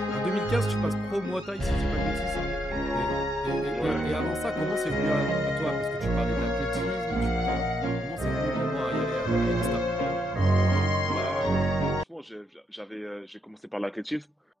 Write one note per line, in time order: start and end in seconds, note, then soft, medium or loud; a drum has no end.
0.00 1.38 G#3 medium
0.00 1.38 C4 medium
0.00 1.38 D#4 medium
0.00 1.43 G#4 medium
0.00 1.29 D#6 medium
0.07 0.15 C4 medium
0.07 0.16 G#4 medium
0.07 0.17 F6 medium
0.28 0.46 F#6 medium
0.47 0.78 G#1 medium
0.47 0.78 G#2 medium
0.47 0.65 F6 medium
0.65 0.84 D#6 medium
0.84 0.93 C4 medium
0.84 0.93 G#4 medium
0.84 1.04 C6 medium
1.05 1.24 C#6 medium
1.24 1.32 C4 medium
1.24 1.33 G#4 medium
1.24 1.43 D#6 medium
1.42 1.60 F6 medium
1.60 1.91 C#2 medium
1.60 1.91 C#3 medium
1.60 3.78 C#4 medium
1.60 2.73 F5 medium
1.60 2.68 F5 loud
1.60 3.79 G#5 medium
1.60 concert bass drum medium
1.60 crash medium
1.97 2.12 C#3 medium
1.97 2.05 F3 medium
1.97 2.11 G#3 medium
1.97 2.10 C#4 medium
1.97 2.05 C#4 medium
1.97 2.05 F4 medium
1.97 2.10 F4 medium
1.97 2.05 G#4 medium
1.97 2.37 A#4 medium
2.34 2.49 C#3 medium
2.34 2.43 F3 medium
2.34 2.49 G#3 medium
2.34 2.43 C#4 medium
2.34 2.48 C#4 medium
2.34 2.48 F4 medium
2.34 2.44 F4 medium
2.34 2.73 G#4 medium
2.34 2.43 G#4 medium
2.71 3.02 C#2 medium
2.71 3.02 C#3 medium
2.71 3.11 F4 medium
2.71 3.49 A#5 loud
2.71 3.45 A#5 loud
3.06 3.22 C#3 medium
3.06 3.22 G#3 medium
3.06 3.21 C#4 medium
3.06 3.20 F4 medium
3.06 3.17 F4 medium
3.06 3.17 G#4 medium
3.06 3.82 G#4 medium
3.10 3.18 F3 medium
3.10 3.18 C#4 medium
3.46 3.59 C#3 medium
3.46 3.56 F3 medium
3.46 3.60 G#3 medium
3.46 3.59 C#4 medium
3.46 3.55 C#4 medium
3.46 3.59 F4 medium
3.46 3.55 F4 medium
3.46 3.55 G#4 medium
3.46 3.65 G#5 medium
3.65 3.82 F5 medium
3.65 3.81 F5 medium
3.82 4.12 D#2 medium
3.82 4.12 D#3 medium
3.82 4.92 C4 medium
3.82 4.54 D#4 medium
3.82 4.21 F#5 medium
3.82 4.18 F#5 loud
3.82 4.93 F#5 medium
4.18 4.32 D#3 medium
4.18 4.26 F#3 medium
4.18 4.32 F#3 medium
4.18 4.26 C4 medium
4.18 4.32 C4 medium
4.18 4.27 D#4 medium
4.18 4.32 F#4 medium
4.18 4.27 F#4 medium
4.18 6.01 D#5 medium
4.18 6.01 D#5 loud
4.56 4.69 D#3 medium
4.56 4.64 F#3 medium
4.56 4.69 F#3 medium
4.56 4.68 C4 medium
4.56 4.64 C4 medium
4.56 4.65 D#4 medium
4.56 4.93 F#4 medium
4.56 4.69 F#4 medium
4.56 4.65 F#4 medium
4.91 5.21 C#2 medium
4.91 5.21 C#3 medium
4.91 6.00 G#3 medium
4.91 5.27 G#4 medium
4.91 5.99 F5 medium
5.26 5.40 C#3 medium
5.26 5.40 F3 medium
5.26 5.36 F3 medium
5.26 5.36 C#4 medium
5.26 5.42 C#4 medium
5.26 5.36 F4 medium
5.26 5.41 G#4 medium
5.26 5.36 G#4 medium
5.26 5.67 A#4 medium
5.64 5.77 C#3 medium
5.64 5.72 F3 medium
5.64 5.78 F3 medium
5.64 5.73 C#4 medium
5.64 5.79 C#4 medium
5.64 5.74 F4 medium
5.64 6.04 G#4 medium
5.64 5.74 G#4 medium
5.64 5.80 G#4 medium
5.99 6.30 A#1 medium
5.99 6.30 A#2 medium
5.99 7.89 A#3 medium
5.99 6.40 A#4 medium
5.99 7.10 C#5 medium
5.99 7.09 C#5 loud
5.99 7.88 F5 medium
6.36 6.51 A#2 medium
6.36 6.44 F3 medium
6.36 6.51 F3 medium
6.36 6.44 C#4 medium
6.36 6.51 C#4 medium
6.36 6.45 F4 medium
6.36 6.45 A#4 medium
6.36 6.51 A#4 medium
6.36 6.76 C#5 medium
6.74 6.87 A#2 medium
6.74 6.88 F3 medium
6.74 6.83 F3 medium
6.74 6.87 C#4 medium
6.74 6.84 C#4 medium
6.74 6.83 F4 medium
6.74 6.87 A#4 medium
6.74 6.84 A#4 medium
6.74 7.47 F5 medium
7.11 7.40 A#1 medium
7.11 7.41 A#1 medium
7.11 7.41 A#2 medium
7.11 7.83 F#5 loud
7.11 7.85 F#5 loud
7.47 7.61 A#2 medium
7.47 7.60 F3 medium
7.47 7.55 F3 medium
7.47 7.55 C#4 medium
7.47 7.61 C#4 medium
7.47 7.55 F4 medium
7.47 7.55 A#4 medium
7.47 7.61 A#4 medium
7.47 7.83 D#5 medium
7.83 7.97 A#2 medium
7.83 7.91 F3 medium
7.83 7.97 F3 medium
7.83 7.91 C#4 medium
7.83 7.97 C#4 medium
7.83 7.93 F4 medium
7.83 7.93 A#4 medium
7.83 7.98 A#4 medium
7.83 8.20 C#5 medium
7.83 8.20 F5 medium
7.83 8.19 F5 medium
8.18 8.48 C2 medium
8.18 8.48 C3 medium
8.18 9.22 A3 medium
8.18 8.56 C5 medium
8.18 9.28 D#5 medium
8.18 8.56 D#5 medium
8.18 8.54 D#5 loud
8.54 8.67 C3 medium
8.54 8.67 D#3 medium
8.54 8.62 A3 medium
8.54 8.68 A3 medium
8.54 8.62 D#4 medium
8.54 8.62 A4 medium
8.54 8.90 A4 medium
8.54 8.68 A4 medium
8.54 10.08 C5 loud
8.54 10.36 C5 loud
8.90 9.03 C3 medium
8.90 9.03 D#3 medium
8.90 9.05 A3 medium
8.90 9.01 A3 medium
8.90 9.00 D#4 medium
8.90 9.25 A4 medium
8.90 9.00 A4 medium
8.90 9.05 A4 medium
9.26 9.55 A#1 medium
9.26 9.56 A#1 medium
9.26 9.55 A#2 medium
9.26 10.38 F3 medium
9.26 9.63 F4 medium
9.26 10.34 C#5 medium
9.61 9.75 C#3 medium
9.61 9.69 F3 medium
9.61 9.76 F3 medium
9.61 9.75 A#3 medium
9.61 9.70 C#4 medium
9.61 9.70 F4 medium
9.61 9.76 F4 medium
9.61 9.70 A#4 medium
9.61 9.97 F5 medium
9.98 10.13 C#3 medium
9.98 10.12 F3 medium
9.98 10.08 F3 medium
9.98 10.11 A#3 medium
9.98 10.08 C#4 medium
9.98 10.12 F4 medium
9.98 10.07 F4 medium
9.98 10.07 A#4 medium
9.98 10.34 F5 medium
10.35 10.65 F#1 medium
10.35 10.65 F#2 medium
10.35 12.04 D#3 medium
10.35 12.04 C#5 medium
10.35 11.16 D#5 loud
10.35 11.47 C6 loud
10.35 11.43 C6 loud
10.71 10.86 C#3 medium
10.71 10.86 F#3 medium
10.71 10.79 A#3 medium
10.71 10.86 A#3 medium
10.71 10.79 C#4 medium
10.71 10.80 D#4 medium
10.71 10.86 D#4 medium
10.71 10.80 A#4 medium
11.08 11.23 C#3 medium
11.08 11.23 F#3 medium
11.08 11.16 A#3 medium
11.08 11.22 A#3 medium
11.08 11.17 C#4 medium
11.08 11.22 D#4 medium
11.08 11.17 D#4 medium
11.08 11.17 A#4 medium
11.43 11.73 F#1 medium
11.43 11.74 F#1 medium
11.43 11.74 F#2 medium
11.43 11.81 C#5 medium
11.43 12.04 A#5 loud
11.43 12.04 A#5 medium
11.79 11.94 C#3 medium
11.79 11.94 F#3 medium
11.79 11.89 A#3 medium
11.79 11.94 A#3 medium
11.79 11.89 C#4 medium
11.79 11.89 D#4 medium
11.79 11.94 D#4 medium
11.79 12.04 A#4 medium
11.79 11.89 A#4 medium